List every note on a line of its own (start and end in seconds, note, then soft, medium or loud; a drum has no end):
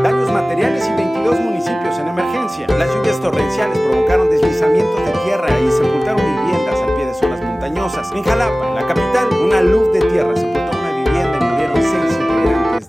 0.00 1.35 C3 medium
0.00 0.27 C4 medium
0.00 0.93 F4 medium
0.00 0.28 G4 medium
0.00 0.38 A4 medium
0.00 0.68 D5 medium
0.11 1.52 G4 medium
0.27 1.15 C4 medium
0.27 0.60 F4 medium
0.61 1.35 G3 medium
0.61 0.96 E4 medium
0.81 1.84 A4 medium
0.97 1.31 E4 medium
1.15 2.19 C4 medium
1.32 2.31 F4 medium
1.32 2.51 C5 medium
1.67 2.74 F3 medium
1.85 3.16 A4 medium
2.19 3.03 C4 medium
2.19 3.71 F4 medium
2.36 3.46 D5 medium
2.69 4.13 C3 medium
2.69 3.03 C5 medium
2.69 djembe slap medium
2.69 djembe bass medium
2.88 4.30 G4 medium
2.88 djembe tone medium
3.04 3.92 C4 medium
3.04 3.12 C5 loud
3.23 djembe slap soft
3.33 3.38 C5 medium
3.39 4.13 G3 medium
3.39 3.74 B4 medium
3.39 djembe slap soft
3.39 djembe tone medium
3.58 4.62 A4 medium
3.75 4.44 A4 medium
3.92 4.96 C4 medium
3.92 djembe slap medium
3.92 djembe tone medium
4.08 5.28 C5 medium
4.08 djembe bass medium
4.43 5.53 F3 medium
4.43 4.77 A4 medium
4.43 djembe slap medium
4.43 djembe tone medium
4.62 5.94 A4 medium
4.62 djembe slap soft
4.80 5.06 B4 medium
4.97 5.82 C4 medium
4.97 6.48 F4 medium
4.97 djembe slap soft
4.97 djembe tone soft
5.07 5.13 D5 medium
5.13 5.50 C5 medium
5.13 6.24 D5 medium
5.13 djembe slap soft
5.48 6.92 C3 medium
5.48 5.82 A4 medium
5.48 djembe slap medium
5.48 djembe bass medium
5.66 7.08 G4 medium
5.66 djembe tone soft
5.83 6.72 C4 medium
5.83 6.19 G4 medium
6.01 djembe slap soft
6.17 6.92 G3 medium
6.17 6.50 B4 medium
6.17 djembe tone medium
6.36 7.41 A4 medium
6.36 djembe slap soft
6.53 7.53 C5 medium
6.71 7.76 C4 medium
6.71 djembe slap soft
6.71 djembe tone medium
6.88 8.06 C5 medium
6.88 djembe bass medium
7.07 djembe slap soft
7.22 8.32 F3 medium
7.22 djembe slap medium
7.22 djembe tone medium
7.41 8.46 A4 medium
7.41 djembe bass soft
7.58 djembe bass soft
7.76 8.62 C4 medium
7.76 9.27 F4 medium
7.76 djembe bass soft
7.93 9.04 D5 medium
7.93 djembe slap medium
8.12 djembe slap medium
8.26 9.71 C3 medium
8.26 8.95 C5 medium
8.26 djembe slap medium
8.26 djembe bass medium
8.46 9.78 A4 medium
8.46 djembe tone medium
8.63 9.51 C4 medium
8.81 9.14 G4 medium
8.81 djembe slap medium
8.96 9.71 G3 medium
8.96 9.31 B4 medium
8.96 djembe slap soft
8.96 djembe tone medium
9.15 10.56 G4 medium
9.31 10.36 A4 medium
9.51 10.54 C4 medium
9.51 djembe slap medium
9.51 djembe tone medium
9.66 10.54 C5 medium
9.66 djembe bass medium
10.01 11.11 F3 medium
10.01 djembe slap medium
10.01 djembe tone medium
10.20 11.30 F4 medium
10.20 djembe slap soft
10.36 10.72 F4 medium
10.55 12.08 C4 medium
10.55 11.74 C5 medium
10.55 djembe slap soft
10.55 djembe tone soft
10.71 11.40 G4 medium
10.71 11.33 D5 medium
10.71 djembe slap soft
11.06 12.50 C3 medium
11.06 11.99 G5 medium
11.06 djembe slap medium
11.06 djembe bass medium
11.15 11.47 F5 medium
11.24 11.41 E5 medium
11.24 djembe tone medium
11.33 11.84 D5 medium
11.41 11.75 F4 medium
11.41 11.59 E5 medium
11.49 11.67 F5 medium
11.58 11.75 E5 medium
11.58 djembe slap soft
11.68 12.67 F5 medium
11.74 12.50 G3 medium
11.74 12.09 E4 medium
11.74 12.79 E5 medium
11.74 djembe slap soft
11.74 djembe tone medium
11.84 12.20 D5 medium
11.94 12.09 C5 medium
12.02 12.35 B4 medium
12.09 12.46 E4 medium
12.09 12.29 C5 medium
12.20 12.79 D5 medium
12.29 12.79 C4 medium
12.29 12.79 C5 medium
12.29 djembe tone medium
12.37 12.72 B4 medium
12.45 12.79 F4 medium
12.45 12.64 A4 medium
12.45 djembe bass medium
12.55 12.79 G4 medium
12.64 12.79 A4 medium
12.73 12.79 B4 medium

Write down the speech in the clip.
daños materiales y 22 municipios en emergencia. Las lluvias torrenciales provocaron deslizamientos de tierra y sepultaron viviendas al pie de zonas montañosas. En Jalapa, en la capital, una luz de tierra sepultó una vivienda y murieron seis integrantes